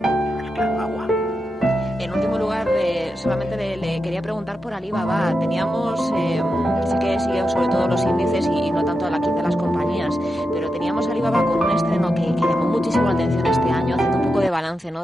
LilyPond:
<<
  \new Staff \with { instrumentName = "Upright piano" } { \time 3/4 \key a \minor \tempo 4 = 114 g''4 f''4 a'4 | e''4 d''4 c''4 | c''2 r4 | c'''16 <e'' b''>16 c''16 <e'' b''>16 e''16 <e'' b''>16 c''16 <e'' b''>16 c'''16 <e'' b''>16 c''16 <e'' b''>16 |
b''16 <e'' g''>16 b'16 <e'' g''>16 e''16 <e'' g''>16 b'16 <e'' g''>16 b''16 <e'' g''>16 b'16 <e'' g''>16 | a''16 <d'' a''>16 a'16 <d'' a''>16 d''16 <d'' a''>16 a'16 <d'' a''>16 a''16 <d'' a''>16 a'16 <d'' a''>16 | a''16 <d'' c'''>16 a'16 <d'' c'''>16 d''16 <d'' c'''>16 a'16 <d'' c'''>16 a''16 <d'' c'''>16 a'16 <d'' c'''>16 | <c'' c'''>8 <d'' d'''>4. <c'' c'''>4 |
<b' b''>4 <a' a''>4 <g' g''>4 | }
  \new Staff \with { instrumentName = "Upright piano" } { \clef bass \time 3/4 \key a \minor <d, a,>4 a2 | c,4 g,2 | c,4 e2 | \tuplet 3/2 { a,8 e8 c'8 } r4 \tuplet 3/2 { c'8 e8 a8 } |
\tuplet 3/2 { e,8 g8 b8 } r4 \tuplet 3/2 { b8 g8 b,8 } | \tuplet 3/2 { f,8 a8 d'8~ d'8 d'4 d'8 a8 f8 } | \tuplet 3/2 { f,8 a8 d'8~ d'8 d'4 d'8 a8 c8 } | \tuplet 3/2 { <a,, a,>8 e'8 e8 f8 e8 b8 e'8 d'8 e'8 } |
\tuplet 3/2 { <e,, e,>8 e'8 b,8 c8 b,8 b8 e'8 d'8 e'8 } | }
>>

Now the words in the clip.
más claro, agua. En último lugar, eh, solamente le, quería preguntar por Alibaba. Teníamos, eh, sé que sigue sobre todo los índices y, no tanto a quizá las compañías, pero teníamos Alibaba con un estreno que, llamó muchísimo la atención este año, haciendo un poco de balance ¿no?